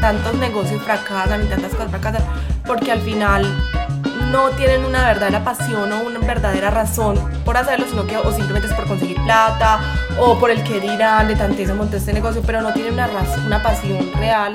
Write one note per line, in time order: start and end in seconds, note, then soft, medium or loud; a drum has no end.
0.00 0.35 B4 loud
0.00 muted clean electric guitar stroke soft
0.00 kick loud
0.00 closed hi-hat medium
0.17 0.30 E2 medium
0.17 0.31 D#4 medium
0.17 0.32 G#4 medium
0.17 0.32 B4 medium
0.17 0.32 F5 medium
0.17 snare soft
0.17 closed hi-hat soft
0.32 0.46 F2 medium
0.32 0.97 C#5 loud
0.32 snare loud
0.48 muted clean electric guitar stroke soft
0.48 closed hi-hat soft
0.63 0.76 C#3 medium
0.63 0.79 D#4 medium
0.63 0.78 G#4 medium
0.63 0.78 B4 medium
0.63 0.77 F5 medium
0.63 closed hi-hat medium
0.78 0.93 D#4 medium
0.78 0.93 G#4 medium
0.78 0.94 B4 medium
0.78 0.94 F5 medium
0.78 snare soft
0.78 closed hi-hat soft
0.94 1.84 B4 loud
0.94 muted clean electric guitar stroke soft
0.94 closed hi-hat loud
1.11 closed hi-hat soft
1.24 1.41 D#4 medium
1.24 1.41 G#4 medium
1.24 1.41 B4 medium
1.24 1.40 F5 medium
1.24 muted fingered electric bass stroke soft
1.24 kick loud
1.24 closed hi-hat medium
1.41 1.55 C#2 medium
1.41 muted clean electric guitar stroke soft
1.41 kick medium
1.41 snare soft
1.41 closed hi-hat medium
1.57 muted clean electric guitar stroke soft
1.57 snare loud
1.71 1.87 D#4 medium
1.71 1.88 G#4 medium
1.71 1.88 B4 medium
1.71 1.88 G#5 medium
1.71 kick medium
1.71 snare soft
1.71 closed hi-hat soft
1.87 2.01 E2 medium
1.87 muted clean electric guitar stroke soft
1.87 open hi-hat medium
2.03 2.16 C2 medium
2.03 muted clean electric guitar stroke medium
2.03 closed hi-hat medium
2.18 2.45 C#2 loud
2.18 2.38 D#4 medium
2.18 2.39 G#4 loud
2.18 2.39 B4 loud
2.18 2.39 F5 medium
2.18 kick loud
2.18 closed hi-hat loud
2.34 snare soft
2.34 closed hi-hat soft
2.49 muted clean electric guitar stroke soft
2.49 kick loud
2.49 closed hi-hat medium
2.64 2.79 D#4 medium
2.64 2.79 G#4 medium
2.64 2.79 B4 medium
2.64 2.80 F5 medium
2.64 muted fingered electric bass stroke medium
2.64 snare soft
2.64 closed hi-hat medium
2.80 3.10 G#4 medium
2.80 muted clean electric guitar stroke soft
2.80 snare loud
2.95 3.09 F2 medium
2.95 muted clean electric guitar stroke soft
2.95 closed hi-hat soft
3.11 3.27 D#4 medium
3.11 3.27 G#4 medium
3.11 3.21 G#4 medium
3.11 3.26 B4 medium
3.11 3.25 F5 medium
3.11 closed hi-hat medium
3.27 3.41 C#2 medium
3.27 3.40 D#4 soft
3.27 3.41 G#4 medium
3.27 3.42 B4 medium
3.27 3.42 F5 medium
3.27 kick medium
3.27 snare soft
3.27 closed hi-hat soft
3.42 3.56 C#3 loud
3.42 3.75 B4 loud
3.42 muted clean electric guitar stroke soft
3.42 closed hi-hat loud
3.58 muted clean electric guitar stroke soft
3.58 kick loud
3.58 closed hi-hat soft
3.73 3.94 D#4 medium
3.73 3.89 G#4 medium
3.73 3.88 B4 loud
3.73 3.82 C#5 loud
3.73 3.88 F5 medium
3.73 muted fingered electric bass stroke soft
3.73 kick loud
3.73 closed hi-hat medium
3.89 4.02 C#3 loud
3.89 muted clean electric guitar stroke soft
3.89 closed hi-hat medium
4.04 4.66 B4 medium
4.04 muted clean electric guitar stroke soft
4.04 snare loud
4.20 4.34 C#3 medium
4.20 4.35 D#4 medium
4.20 4.35 G#4 medium
4.20 4.36 B4 medium
4.20 4.37 G#5 medium
4.20 kick medium
4.20 closed hi-hat soft
4.36 muted clean electric guitar stroke soft
4.36 snare soft
4.36 open hi-hat medium
4.51 4.64 C2 medium
4.51 muted clean electric guitar stroke soft
4.51 closed hi-hat medium
4.66 4.93 C#2 loud
4.66 4.87 D#4 medium
4.66 4.96 G#4 loud
4.66 4.87 G#4 medium
4.66 4.87 B4 medium
4.66 4.88 F5 medium
4.66 kick loud
4.66 closed hi-hat loud
4.82 snare soft
4.82 closed hi-hat soft
4.97 5.11 C#2 loud
4.97 5.30 B4 medium
4.97 muted clean electric guitar stroke soft
4.97 kick loud
4.97 closed hi-hat medium
5.12 5.27 D#4 medium
5.12 5.27 G#4 medium
5.12 5.27 B4 medium
5.12 5.28 F5 medium
5.12 snare soft
5.12 closed hi-hat medium
5.27 5.42 F2 medium
5.27 5.35 C#5 loud
5.27 snare loud
5.44 muted clean electric guitar stroke soft
5.44 closed hi-hat soft
5.59 5.73 C#3 medium
5.59 5.75 D#4 medium
5.59 5.75 G#4 medium
5.59 6.80 B4 medium
5.59 5.74 B4 medium
5.59 5.73 F5 medium
5.59 open hi-hat medium
5.74 5.89 D#4 medium
5.74 5.89 G#4 medium
5.74 5.90 B4 medium
5.74 5.90 F5 medium
5.74 snare soft
5.74 closed hi-hat soft
5.90 muted clean electric guitar stroke soft
5.90 closed hi-hat loud
6.06 muted clean electric guitar stroke soft
6.06 closed hi-hat soft
6.21 6.42 D#4 medium
6.21 6.37 G#4 medium
6.21 6.37 B4 medium
6.21 6.36 F5 medium
6.21 muted fingered electric bass stroke soft
6.21 kick loud
6.21 closed hi-hat medium
6.37 6.50 C#2 medium
6.37 muted clean electric guitar stroke medium
6.37 kick loud
6.37 closed hi-hat medium
6.53 muted clean electric guitar stroke soft
6.53 snare loud
6.69 muted clean electric guitar stroke soft
6.69 kick medium
6.69 snare soft
6.69 closed hi-hat soft
6.84 6.97 E2 medium
6.84 open hi-hat medium
6.99 7.13 C2 medium
6.99 7.13 D#4 medium
6.99 7.14 G#4 medium
6.99 7.14 B4 medium
6.99 7.15 F5 medium
6.99 closed hi-hat medium
7.14 7.41 C#2 loud
7.14 7.35 D#4 medium
7.14 7.35 G#4 medium
7.14 7.36 B4 medium
7.14 7.36 F5 medium
7.14 kick loud
7.14 closed hi-hat loud
7.31 snare soft
7.31 closed hi-hat soft
7.45 muted clean electric guitar stroke soft
7.45 kick loud
7.45 closed hi-hat medium
7.60 7.76 D#4 medium
7.60 7.76 G#4 medium
7.60 7.77 B4 medium
7.60 7.77 F5 medium
7.60 muted fingered electric bass stroke soft
7.60 snare soft
7.60 closed hi-hat medium
7.77 8.09 G#4 loud
7.77 muted clean electric guitar stroke soft
7.77 snare loud
7.93 8.06 F2 medium
7.93 muted clean electric guitar stroke soft
7.93 closed hi-hat soft
8.07 8.24 D#4 medium
8.07 8.23 G#4 medium
8.07 8.41 G#4 medium
8.07 8.22 B4 medium
8.07 8.22 F5 medium
8.07 closed hi-hat medium
8.23 8.37 C#2 medium
8.23 8.37 D#4 soft
8.23 8.37 G#4 medium
8.23 8.38 B4 medium
8.23 8.38 F5 medium
8.23 kick medium
8.23 snare soft
8.23 closed hi-hat soft
8.38 8.53 C#3 loud
8.38 8.72 B4 loud
8.38 muted clean electric guitar stroke soft
8.38 closed hi-hat loud
8.53 muted clean electric guitar stroke medium
8.53 kick medium
8.53 closed hi-hat soft
8.69 8.90 D#4 medium
8.69 8.86 G#4 medium
8.69 8.85 B4 medium
8.69 9.67 C#5 loud
8.69 8.85 F5 medium
8.69 muted fingered electric bass stroke soft
8.69 kick loud
8.69 closed hi-hat medium
8.85 8.99 C#3 medium
8.85 muted clean electric guitar stroke medium
8.85 closed hi-hat medium
9.01 muted clean electric guitar stroke soft
9.01 snare loud
9.16 9.30 C#3 loud
9.16 9.31 D#4 medium
9.16 9.32 G#4 medium
9.16 9.32 B4 medium
9.16 9.33 G#5 medium
9.16 kick medium
9.32 muted clean electric guitar stroke soft
9.32 snare soft
9.32 open hi-hat medium
9.48 9.61 C2 medium
9.48 muted clean electric guitar stroke medium
9.48 closed hi-hat medium
9.62 9.83 D#4 medium
9.62 9.83 G#4 medium
9.62 10.27 B4 medium
9.62 9.84 B4 medium
9.62 9.84 F5 medium
9.62 kick loud
9.62 closed hi-hat loud
9.78 9.92 C#2 medium
9.78 snare soft
9.78 closed hi-hat soft
9.93 muted clean electric guitar stroke soft
9.93 kick loud
9.93 closed hi-hat medium
10.10 10.23 E2 medium
10.10 10.24 D#4 medium
10.10 10.24 G#4 medium
10.10 10.25 B4 medium
10.10 10.25 F5 medium
10.10 snare soft
10.10 closed hi-hat medium
10.25 10.39 F2 medium
10.25 10.89 C#5 loud
10.25 muted clean electric guitar stroke medium
10.25 snare loud
10.41 muted clean electric guitar stroke soft
10.41 closed hi-hat soft
10.56 10.70 C#3 loud
10.56 10.72 D#4 medium
10.56 10.72 G#4 medium
10.56 10.71 B4 medium
10.56 10.71 F5 medium
10.56 closed hi-hat medium
10.72 10.85 D#4 medium
10.72 10.85 G#4 medium
10.72 10.86 B4 medium
10.72 10.87 F5 medium
10.72 snare soft
10.72 closed hi-hat soft
10.86 11.07 D#4 medium
10.86 11.02 G#4 loud
10.86 11.02 B4 medium
10.86 11.77 B4 medium
10.86 11.01 F5 loud
10.86 closed hi-hat loud
11.02 muted clean electric guitar stroke soft
11.18 11.34 D#4 medium
11.18 11.34 G#4 medium
11.18 11.33 B4 medium
11.18 11.32 F5 medium
11.18 muted fingered electric bass stroke soft
11.18 kick loud
11.18 closed hi-hat medium
11.33 11.48 C#2 medium
11.33 muted clean electric guitar stroke soft
11.33 kick medium
11.33 snare soft
11.33 closed hi-hat medium
11.49 muted clean electric guitar stroke soft
11.49 snare loud
11.64 11.79 D#4 medium
11.64 11.79 G#4 medium
11.64 11.80 B4 medium
11.64 11.81 G#5 medium
11.64 kick medium
11.64 snare soft
11.64 closed hi-hat soft
11.80 11.94 E2 medium
11.80 muted clean electric guitar stroke soft
11.80 open hi-hat medium
11.97 12.10 C2 medium
11.97 muted clean electric guitar stroke medium
11.97 closed hi-hat medium
12.12 12.39 C#2 loud
12.12 12.32 D#4 medium
12.12 12.33 G#4 medium
12.12 12.33 B4 medium
12.12 12.33 F5 medium
12.12 kick loud
12.12 closed hi-hat loud
12.30 snare soft
12.44 muted clean electric guitar stroke soft
12.44 kick loud
12.44 closed hi-hat medium
12.59 12.74 D#4 medium
12.59 12.74 G#4 medium
12.59 12.75 B4 medium
12.59 12.75 F5 medium
12.59 muted fingered electric bass stroke medium
12.59 snare soft
12.59 closed hi-hat medium
12.68 12.75 B4 medium
12.75 13.04 G#4 loud
12.75 muted clean electric guitar stroke soft
12.75 snare loud
12.90 13.04 F2 medium
12.90 muted clean electric guitar stroke soft
12.90 closed hi-hat soft
13.05 13.21 D#4 medium
13.05 13.34 G#4 medium
13.05 13.21 G#4 medium
13.05 13.20 B4 medium
13.05 13.19 F5 medium
13.05 open hi-hat medium
13.21 13.34 C#2 medium
13.21 13.35 D#4 medium
13.21 13.36 G#4 medium
13.21 13.36 B4 medium
13.21 13.37 F5 medium
13.21 kick medium
13.21 snare soft
13.21 closed hi-hat medium
13.34 13.50 C#3 loud
13.34 13.68 B4 loud
13.34 muted clean electric guitar stroke soft
13.34 closed hi-hat loud
13.52 muted clean electric guitar stroke soft
13.52 kick medium
13.52 closed hi-hat soft
13.65 13.88 D#4 medium
13.65 13.82 G#4 medium
13.65 13.82 B4 loud
13.65 14.33 C#5 loud
13.65 muted fingered electric bass stroke soft
13.65 kick loud
13.65 closed hi-hat medium
13.69 13.81 F5 medium
13.82 13.97 C#3 medium
13.82 muted clean electric guitar stroke medium
13.82 closed hi-hat medium
13.98 muted clean electric guitar stroke soft
13.98 snare loud
14.14 14.28 C#3 loud
14.14 14.28 D#4 medium
14.14 14.28 G#4 medium
14.14 14.29 B4 medium
14.14 14.30 G#5 medium
14.14 kick medium
14.14 closed hi-hat soft
14.30 muted clean electric guitar stroke soft